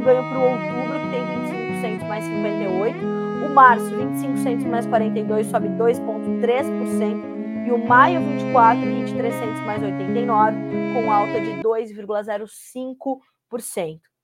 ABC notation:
X:1
M:4/4
L:1/16
Q:1/4=62
K:C#m
V:1 name="Cello"
D6 F2 E4 G4 | C3 G,3 F,2 G,6 A,2 | ^B,6 D2 C4 E4 |]
V:2 name="Nylon-string guitar" clef=bass
(3D,2 F,2 B,2 (3F,2 B,2 F,2 (3E,2 G,2 B,2 (3G,2 B,2 G,2 | (3C,2 G,2 E2 (3G,2 C2 E2 (3C2 G,2 E2 (3G,2 C2 E2 | (3^B,,2 G,2 D2 (3G,2 ^B,2 D2 (3C,2 G,2 E2 (3G,2 C2 E2 |]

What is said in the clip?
ganho para o outubro, que tem 25 centos mais 58. O março, 25 centos mais 42, sobe 2,3%. E o maio, 24, 23 centos mais 89, com alta de 2,05%.